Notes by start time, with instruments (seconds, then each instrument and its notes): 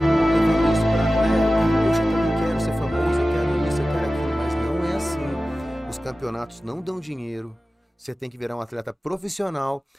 Already playing: detuned saw bass D2, analog synth pad D3 F3 D4 A4 E5, alto saxophone E4
0.19 detuned saw bass A1, analog synth pad A3 C4
1.21 alto saxophone E4
2.91 detuned saw bass D2, analog synth pad D3 F3 D4 A4, alto saxophone F4
3.94 alto saxophone E4
5.30 alto saxophone C4
5.64 detuned saw bass A#1, analog synth pad F3 A#3
6.67 alto saxophone A#3